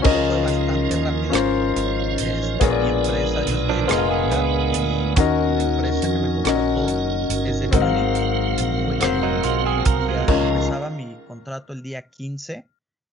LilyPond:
<<
  \new Staff \with { instrumentName = "Grand piano" } { \time 6/8 \key des \major \tempo 4. = 47 <des' ees' f' bes' ees''>4 r8 <des' f' bes' c''>4 r8 | <ces' aes' bes' des'' d''>4 r8 <ces' aes' bes' ees'' f''>4 r8 | <des' ges' bes' ees''>4 r8 <des' ges' bes' ees''>4 r8 | <c' ges' bes' ees'' f''>4 r8 <c' ges' bes' c''>4 r8 |
<des' f' bes' ees''>8 r2 r8 | }
  \new Staff \with { instrumentName = "Grand piano" } { \clef bass \time 6/8 \key des \major des4. r4. | bes,4. r4. | ees4. r4. | aes,4. r4. |
des,8 r2 r8 | }
  \new Staff \with { instrumentName = "Tonewheel organ" } { \time 6/8 \key des \major << { <c'' ees''>16 r4. r16 <bes' des''>16 <des'' f''>16 <c'' ees''>16 <bes' des''>16~ | <bes' des''>16 r2 r8. | r2. | r2. |
r2. | } \\ { <ees f des' ees' bes'>2. | <aes ces' d' bes'>2. | <f des' ees' ges' bes'>2. | <ges c' bes' f''>2. |
<f des' ees' bes'>8 r2 r8 | } >> }
  \new Staff \with { instrumentName = "Clean electric guitar" } { \time 6/8 \key des \major r2. | r4 r16 <f d'>16 <aes f'>16 <ces' aes'>4~ <ces' aes'>16 | r2. | r4. r16 <ges ees'>16 <aes f'>16 <c' aes'>16 bes'16 <aes f'>16~ |
<aes f'>16 r2 r8. | }
  \new Staff \with { instrumentName = "Fingered electric bass" } { \clef bass \time 6/8 \key des \major des,4 ees,8 aes,,8 aes,,8 a,,8 | bes,,4 ces,8 f,,8 des,8 d,8 | ees,4 f,8 bes,,8 ges,,8 g,,8 | aes,,4 bes,,8 f,,8 ces,8 c,8 |
des,8 r2 r8 | }
  \new DrumStaff \with { instrumentName = "Drums" } \drummode { \time 6/8 <cymc bd>8 hh8 hh8 <hh ss>8 hh8 hh8 | <hh bd>8 hh8 <hh ss>8 <hh ss>8 hh8 hh8 | <hh bd>8 hh8 hh8 <hh ss>8 hh8 hh8 | <hh bd>8 hh8 hh8 <hh ss>8 hh8 <hh bd>8 |
<cymc bd>4. r4. | }
>>